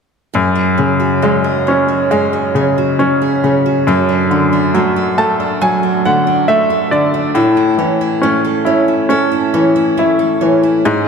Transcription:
0.34 2.10 F#2 medium
0.34 3.83 F#2 medium
0.34 1.43 G#4 soft
0.55 0.99 F#4 soft
0.78 2.51 C#3 soft
0.78 1.66 C#4 soft
1.00 1.88 F#4 soft
1.22 2.99 F#3 soft
1.22 2.09 G#3 soft
1.44 2.10 G#4 soft
1.67 2.54 C#4 soft
1.67 2.98 C#4 soft
1.88 2.33 F#4 soft
2.11 3.96 F#2 medium
2.11 3.83 G#3 soft
2.11 3.20 G#4 medium
2.33 2.77 F#4 soft
2.55 3.42 C#3 soft
2.55 3.43 C#4 soft
2.78 3.65 F#4 soft
2.99 3.87 F#3 soft
2.99 3.84 C#4 soft
3.22 3.87 G#4 medium
3.44 3.86 C#3 soft
3.44 3.96 C#4 soft
3.66 4.08 F#4 soft
3.87 7.32 F#2 medium
3.87 5.60 F#3 medium
3.87 4.96 A4 medium
4.09 4.51 D4 soft
4.31 6.01 D3 soft
4.31 4.74 A3 soft
4.53 5.39 D4 soft
4.74 5.60 F#3 soft
4.74 5.18 A3 medium
4.96 5.62 A4 medium
5.18 6.47 A3 soft
5.18 6.05 A3 medium
5.18 5.59 A5 medium
5.40 5.82 D4 soft
5.61 7.44 F#3 medium
5.61 7.32 F#3 soft
5.61 6.70 A4 medium
5.61 6.02 G#5 medium
5.83 6.26 D4 soft
6.05 6.90 D3 soft
6.05 6.48 A3 medium
6.05 6.46 F#5 soft
6.27 7.13 D4 medium
6.48 7.33 A3 soft
6.48 6.92 A3 soft
6.48 6.89 E5 medium
6.70 7.35 A4 soft
6.91 7.34 D3 soft
6.91 7.78 A3 soft
6.91 7.32 D5 medium
7.14 7.44 D4 soft
7.35 10.81 A2 medium
7.35 9.09 A2 medium
7.35 8.43 A4 medium
7.57 8.00 E4 soft
7.78 9.49 E3 soft
7.78 8.66 C#4 medium
8.01 8.87 E4 soft
8.22 9.96 A3 medium
8.22 9.07 C#4 soft
8.44 9.09 A4 medium
8.65 9.53 C#4 medium
8.65 9.97 E4 soft
8.88 9.30 E4 soft
9.09 10.85 A2 medium
9.09 10.81 C#4 soft
9.09 10.18 A4 medium
9.32 9.75 E4 soft
9.54 10.40 E3 soft
9.54 10.41 C#4 medium
9.76 10.62 E4 medium
9.97 10.95 A3 soft
9.97 10.84 E4 soft
10.19 10.85 A4 soft
10.41 10.85 E3 soft
10.41 11.08 C#4 soft
10.63 10.94 E4 medium
10.85 11.08 G#2 medium
10.85 11.08 G#4 medium

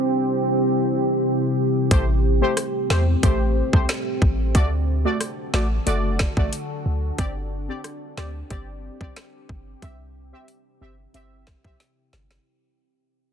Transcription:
0.00 1.89 C3 medium
0.00 1.87 C4 medium
0.00 1.89 E4 medium
0.00 4.51 G4 medium
1.91 2.42 A1 loud
1.91 2.05 A3 loud
1.91 4.52 A3 medium
1.91 4.52 C4 medium
1.91 2.05 G4 medium
1.91 2.05 C5 loud
1.91 kick loud
1.91 closed hi-hat medium
2.41 2.54 A3 medium
2.41 2.54 G4 medium
2.41 2.54 C5 medium
2.57 cross-stick medium
2.57 closed hi-hat medium
2.90 3.16 E2 medium
2.90 3.04 A3 medium
2.90 3.04 G4 medium
2.90 3.04 C5 medium
2.90 cross-stick medium
2.90 snare loud
3.23 3.62 A1 loud
3.23 3.69 A3 medium
3.23 3.69 G4 medium
3.23 3.69 C5 loud
3.23 kick loud
3.23 closed hi-hat medium
3.73 3.85 C2 loud
3.73 3.85 A3 medium
3.73 3.86 G4 medium
3.73 3.86 C5 medium
3.73 kick loud
3.89 cross-stick loud
3.89 snare loud
3.89 closed hi-hat medium
4.22 4.56 A1 medium
4.22 kick medium
4.54 5.06 D2 loud
4.54 7.16 D3 medium
4.54 4.68 A3 medium
4.54 9.78 D4 medium
4.54 4.69 F#4 medium
4.54 7.16 F#4 medium
4.54 7.16 A4 medium
4.54 4.69 D5 loud
4.54 kick loud
4.54 closed hi-hat medium
5.05 5.17 A3 medium
5.05 5.17 F#4 medium
5.05 5.18 D5 medium
5.21 cross-stick medium
5.21 closed hi-hat medium
5.53 5.79 A1 medium
5.53 5.67 A3 medium
5.53 5.67 F#4 medium
5.53 5.68 D5 medium
5.53 cross-stick medium
5.53 snare loud
5.86 6.26 F#1 loud
5.86 6.33 A3 loud
5.86 6.33 F#4 medium
5.86 6.33 D5 loud
5.86 closed hi-hat medium
6.19 kick loud
6.19 cross-stick medium
6.19 snare loud
6.37 6.49 A1 loud
6.37 6.49 A3 medium
6.37 6.49 F#4 medium
6.37 6.49 D5 medium
6.37 kick loud
6.53 closed hi-hat medium
6.86 7.11 D2 medium
7.18 7.70 G1 loud
7.18 7.32 C4 medium
7.18 12.42 C4 medium
7.18 7.32 G4 medium
7.18 12.42 G4 medium
7.18 7.32 D5 loud
7.18 kick loud
7.18 closed hi-hat medium
7.69 7.81 C4 medium
7.69 7.81 G4 medium
7.69 7.81 D5 medium
7.84 cross-stick medium
7.84 closed hi-hat medium
8.17 8.43 D2 medium
8.17 8.31 C4 medium
8.17 8.31 G4 medium
8.17 8.31 D5 medium
8.17 cross-stick medium
8.17 snare loud
8.50 8.90 G1 loud
8.50 8.96 C4 medium
8.50 8.97 G4 medium
8.50 8.97 D5 loud
8.50 kick loud
8.50 closed hi-hat medium
9.01 9.13 B1 medium
9.01 9.13 C4 medium
9.01 9.13 G4 medium
9.01 9.13 D5 medium
9.01 kick loud
9.16 cross-stick loud
9.16 snare loud
9.16 closed hi-hat medium
9.49 9.75 G1 medium
9.49 kick loud
9.82 10.33 C2 loud
9.82 12.43 C3 medium
9.82 9.96 C4 medium
9.82 12.44 E4 medium
9.82 9.96 G4 medium
9.82 9.96 E5 loud
9.82 kick loud
9.82 closed hi-hat medium
10.33 10.45 C4 medium
10.33 10.45 G4 medium
10.33 10.45 E5 medium
10.48 closed hi-hat medium
10.81 11.07 G1 loud
10.81 10.95 C4 medium
10.81 10.95 G4 medium
10.81 10.95 E5 medium
11.14 11.53 G1 loud
11.14 11.60 C4 loud
11.14 11.61 G4 medium
11.14 11.61 E5 loud
11.14 closed hi-hat medium
11.47 kick loud
11.47 cross-stick medium
11.47 snare loud
11.64 11.77 B1 loud
11.64 11.77 C4 medium
11.64 11.77 G4 medium
11.64 11.77 E5 medium
11.64 kick loud
11.80 snare medium
11.80 closed hi-hat medium
12.13 12.39 G1 medium
12.13 snare loud
12.31 snare loud

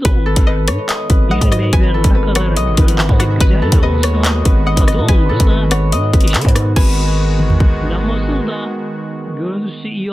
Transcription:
0.05 0.35 G#1 loud
0.05 6.72 D#3 medium
0.05 6.72 G#3 medium
0.05 6.72 B3 medium
0.05 6.72 F#4 medium
0.05 0.44 B4 loud
0.05 0.47 B4 loud
0.05 kick loud
0.05 closed hi-hat medium
0.26 1.94 A4 medium
0.36 0.69 G#1 loud
0.36 kick medium
0.36 closed hi-hat medium
0.47 1.10 B4 medium
0.47 0.86 D#5 medium
0.68 0.78 G#2 loud
0.68 2.35 C#5 medium
0.68 cross-stick loud
0.68 closed hi-hat medium
0.89 1.30 D#5 medium
0.89 clap loud
0.89 closed hi-hat medium
1.10 1.33 G#1 loud
1.10 1.73 B4 medium
1.10 kick loud
1.10 closed hi-hat medium
1.31 1.41 B1 loud
1.31 2.56 D#5 medium
1.31 1.51 F#5 medium
1.41 1.72 G#2 loud
1.41 kick medium
1.41 closed hi-hat medium
1.52 1.72 D#5 loud
1.52 cross-stick medium
1.52 closed hi-hat medium
1.73 2.03 G#1 loud
1.73 2.14 B4 loud
1.73 2.32 G#5 loud
1.73 kick loud
1.73 closed hi-hat medium
1.94 3.62 A4 medium
2.04 2.58 G#1 loud
2.04 kick loud
2.04 closed hi-hat medium
2.15 2.77 B4 medium
2.35 4.03 C#5 medium
2.35 2.95 F#5 medium
2.35 cross-stick loud
2.35 closed hi-hat medium
2.57 2.69 B1 medium
2.57 4.24 D#5 medium
2.57 closed hi-hat medium
2.67 2.77 G#1 loud
2.77 3.08 G#1 loud
2.77 3.40 B4 medium
2.77 kick loud
2.77 closed hi-hat medium
2.88 closed hi-hat medium
2.99 3.19 E5 medium
2.99 clap loud
3.09 3.39 G#2 loud
3.09 kick medium
3.20 3.40 F#5 medium
3.20 cross-stick medium
3.20 closed hi-hat medium
3.41 3.63 G#1 loud
3.41 3.83 B4 medium
3.41 3.80 B4 loud
3.41 kick loud
3.41 closed hi-hat medium
3.62 3.72 G#2 loud
3.62 5.29 A4 medium
3.72 4.43 D#2 loud
3.72 kick medium
3.72 closed hi-hat medium
3.83 4.45 B4 medium
3.83 4.22 D#5 medium
4.03 5.70 C#5 medium
4.03 cross-stick loud
4.03 closed hi-hat medium
4.24 4.66 D#5 medium
4.24 clap loud
4.24 closed hi-hat medium
4.45 4.76 G#1 loud
4.45 5.08 B4 medium
4.45 kick loud
4.45 closed hi-hat medium
4.66 5.92 D#5 medium
4.66 4.87 F#5 medium
4.77 5.00 G#1 loud
4.77 kick medium
4.77 closed hi-hat medium
4.88 5.08 D#5 medium
4.88 cross-stick medium
4.88 closed hi-hat medium
4.98 5.08 B2 loud
5.08 5.31 G#1 loud
5.08 5.50 B4 loud
5.08 5.68 G#5 loud
5.08 kick loud
5.08 closed hi-hat medium
5.29 5.40 B2 loud
5.29 7.49 A4 medium
5.40 5.94 G#1 loud
5.40 kick loud
5.40 closed hi-hat medium
5.50 6.13 B4 medium
5.71 7.62 C#5 medium
5.71 6.72 F#5 medium
5.71 cross-stick loud
5.71 closed hi-hat medium
5.92 6.12 G#2 loud
5.92 7.71 D#5 medium
5.92 closed hi-hat medium
6.13 6.36 G#1 loud
6.13 6.76 B4 medium
6.13 kick loud
6.13 closed hi-hat medium
6.21 closed hi-hat medium
6.28 closed hi-hat medium
6.34 6.44 D#3 loud
6.34 clap loud
6.34 closed hi-hat medium
6.41 6.75 G#2 loud
6.41 kick medium
6.41 closed hi-hat medium
6.48 closed hi-hat medium
6.55 cross-stick medium
6.55 closed hi-hat medium
6.76 8.40 G#1 loud
6.76 10.06 D#3 medium
6.76 10.06 G#3 medium
6.76 10.06 B3 medium
6.76 10.06 F#4 medium
6.76 8.81 B4 medium
6.76 7.98 G#5 medium
6.76 kick loud
6.76 crash medium
7.39 mid tom medium
7.50 floor tom medium
7.60 kick medium

